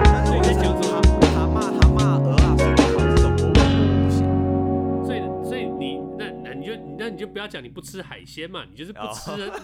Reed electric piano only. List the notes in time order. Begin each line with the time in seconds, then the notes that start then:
0.01 G#3 G#4
0.35 F4
0.40 F#3 F#4
1.20 B3 D#4 F#4
2.38 B3 D#4 F#4
3.49 D#3 G#3
3.57 A#3 C#4